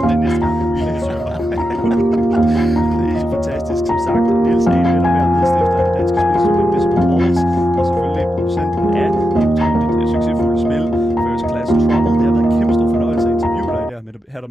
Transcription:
<<
  \new Staff \with { instrumentName = "Felt piano" } { \time 3/4 \key ees \mixolydian \tempo 4 = 78 << { r8 bes''8 r2 | r2. | r8 aes''8 r2 | r2. |
\tuplet 3/2 { r8 bes''4 } r2 | r2. | } \\ { f''16 f'8 f'16 ees''16 des''16 ees''16 f'16 bes''16 f'16 g'16 f'16 | f''16 f'16 bes''16 f'16 ees''16 des''16 ees''16 f'16 bes''16 f'16 g'16 f'16 | f''16 f'8 f'16 c''16 bes'16 c''16 f'16 aes''16 f'16 g'16 f'16 | f''16 f'16 aes''16 f'16 c''16 bes'16 c''16 f'16 aes''16 f'16 g'16 f'16 |
\tuplet 3/2 { ees''4 f'8 ees''8 f'8 ees''8 f'8 bes''8 ees''8 } | \tuplet 3/2 { f'8 bes''8 f'8 ees''8 f'8 ees''8 f'8 bes''8 ees''8 } | } >> }
  \new Staff \with { instrumentName = "Felt piano" } { \clef bass \time 3/4 \key ees \mixolydian ees,2~ \tuplet 3/2 { ees,8 bes4 } | ees,2~ \tuplet 3/2 { ees,8 bes4 } | f,2~ \tuplet 3/2 { f,8 aes4 } | f,2~ \tuplet 3/2 { f,8 aes4 } |
ees,8 bes4 r4. | ees,8 bes4 r4. | }
>>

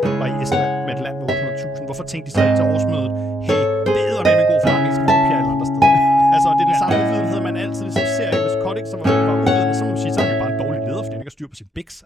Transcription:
\new Staff \with { instrumentName = "Nylon-string guitar" } { \time 3/4 \key cis \minor \tempo 4 = 82 << { <gis' cis''>8 <cis'' fis''>4 <cis'' e''>4. | <bis' dis''>4. <a' cis''>8 <gis' bis'>8 <bis' dis''>8 | <cis'' e''>8 <e'' a''>4 <e'' gis''>4. | <dis'' fis''>4. <cis'' e''>8 <a' cis''>8 r8 |
\key fis \dorian <a' cis''>8 <cis'' fis''>4 <cis'' e''>4. | } \\ { <cis gis e'>2. | <gis, bis fis'>2. | <cis cis' e'>2. | <a, cis' e'>2. |
<a, cis' fis'>2. | } >> }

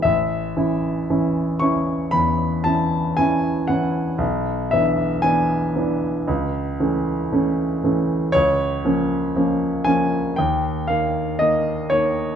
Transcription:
<<
  \new Staff \with { instrumentName = "Grand piano" } { \time 4/4 \key a \lydian \tempo 4 = 58 e''4. cis'''8 b''8 a''8 gis''8 fis''8~ | fis''8 e''8 gis''2. | \key bes \dorian des''4. aes''8 g''8 f''8 ees''8 des''8 | }
  \new Staff \with { instrumentName = "Grand piano" } { \time 4/4 \key a \lydian a,,8 <e cis' e'>8 <e cis' e'>8 <e cis' e'>8 e,8 <e cis' e'>8 <e cis' e'>8 <e cis' e'>8 | b,,8 <e b d'>8 <e b d'>8 <e b d'>8 cis,8 <e a cis'>8 <e a cis'>8 <e a cis'>8 | \key bes \dorian des,8 <f bes des'>8 <f bes des'>8 <f bes des'>8 ees,8 <ees bes>8 <ees bes>8 <ees bes>8 | }
>>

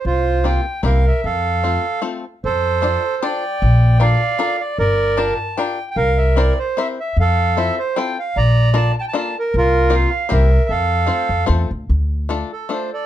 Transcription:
<<
  \new Staff \with { instrumentName = "Accordion" } { \time 3/4 \key f \major \tempo 4 = 152 << { c''4 g''4 f''8 e''8 | f''2 r4 | c''2 g''4~ | g''4 f''4. d''8 |
d''4 a''4 g''8.~ g''32 g''32 | f''8 e''8 d''8 c''8 e''8 e''8 | f''4 e''8 c''8 g''8 f''8 | bes''4 a''8 a''32 g''32 a''16 a''8 bes'8 |
bes'4 f''4 e''4 | f''2 r4 | \key d \minor r4. a'8 c''8 d''8 | } \\ { f'4. r8 bes'4 | a'2 r4 | a'2 d''4~ | d''4 d''4. r8 |
bes'4. r4. | bes'4. r4. | a'4. r4. | d''4. r4. |
f'4. r8 bes'4 | a'2 r4 | r2 r8 a'8 | } >> }
  \new Staff \with { instrumentName = "Five-string banjo" } { \time 3/4 \key f \major r4 <bes c' f' g'>8 r8 <bes c' e' g'>8 r8 | r4 <a c' f' a'>8 r8 <a c' f' a'>8 r8 | r4 <d' f' a' c'' d''>8 r8 <d' f' a' c'' d''>8 r8 | r4 <d' f' a' bes' d''>8 r8 <d' f' a' bes' d''>8 r8 |
r4 <d' f' g' bes' d''>8 r8 <d' f' g' bes' d''>8 r8 | r4 <c' e' g' bes' c''>8 r8 <c' e' g' bes' c''>8 r8 | r4 <c' e' f' a' c''>8 r8 <c' e' f' a' c''>8 r8 | r4 <bes d' f' a' bes'>8 r8 <bes d' f' a' bes'>8 r8 |
r4 <bes c' f' g' bes'>8 r8 <bes c' e' g' bes'>8 r8 | r4 <a c' f' a' c''>8 r8 <a c' f' a' c''>8 r8 | \key d \minor r4 <a d' f' a'>8 r8 <a d' f' a'>8 r8 | }
  \new Staff \with { instrumentName = "Upright bass" } { \clef bass \time 3/4 \key f \major c,2 c,4 | f,2 r4 | f,2 r4 | bes,,2 r4 |
g,,2 r4 | c,2 r4 | f,2 r4 | bes,,2 r4 |
c,2 c,4 | f,4. f,8 e,8 d,8 | \key d \minor d,2 r4 | }
>>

